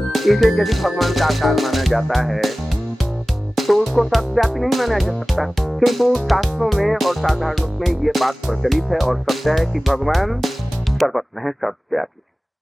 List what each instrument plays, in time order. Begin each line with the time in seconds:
Already playing: fm electric piano D#4 G4 A#4 C5, synth bell G6
0.15 snare, closed hi-hat
0.30 analog synth bass C2
0.43 analog synth bass F2, fm electric piano D#4 G4 A4 C5, synth bell A6, kick, closed hi-hat
0.72 analog synth bass C2, kick, snare
1.00 analog synth bass A1, snare
1.16 analog synth bass G#1, snare
1.29 analog synth bass A1, snare
1.43 analog synth bass A1, fm electric piano D#4 G4 A4 D#5
1.58 snare
1.73 analog synth bass F1, snare
1.86 analog synth bass D#2, kick, closed hi-hat
2.15 analog synth bass D#2, kick, closed hi-hat
2.43 snare, closed hi-hat
2.58 analog synth bass D#2
2.72 analog synth bass A#2, kick, closed hi-hat
3.00 analog synth bass A#1, kick, closed hi-hat
3.29 analog synth bass G#1, kick, closed hi-hat
3.57 snare, closed hi-hat
3.86 analog synth bass C2, closed hi-hat
4.15 analog synth bass C2, kick, closed hi-hat
4.43 analog synth bass C2, kick, closed hi-hat
4.72 snare, closed hi-hat
4.87 analog synth bass C2
5.00 analog synth bass A#2, kick, closed hi-hat
5.29 analog synth bass F2, kick, closed hi-hat
5.57 analog synth bass D#2, kick, closed hi-hat
5.86 snare, closed hi-hat
6.15 analog synth bass C#2, closed hi-hat
6.30 kick
6.43 analog synth bass D#2, kick, closed hi-hat
6.72 analog synth bass D#2, kick, closed hi-hat
7.01 snare, closed hi-hat
7.16 analog synth bass D#2
7.29 analog synth bass A#1, kick, closed hi-hat
7.58 analog synth bass G#1, kick, closed hi-hat
7.86 analog synth bass F1, kick, closed hi-hat
8.15 snare, closed hi-hat
8.43 analog synth bass C2, closed hi-hat
8.72 analog synth bass C2, kick, closed hi-hat
9.00 analog synth bass C2, kick, closed hi-hat
9.29 snare, closed hi-hat
9.44 analog synth bass C2
9.57 analog synth bass A#1, kick, closed hi-hat
9.86 kick, closed hi-hat
10.01 analog synth bass G#1
10.14 analog synth bass F1, kick, closed hi-hat
10.30 analog synth bass G#1
10.43 snare, closed hi-hat
10.58 analog synth bass A#1
10.72 analog synth bass A#1, closed hi-hat
10.87 analog synth bass C#2, kick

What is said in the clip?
इसलिए यदि भगवान का आकार माना जाता है तो उसको सर्वव्यापी नहीं माना जा सकता। किंतु शास्त्रों में और साधारण रूप में ये बात प्रचलित है और सत्य है कि भगवान सर्वत्र है, सर्वव्यापी।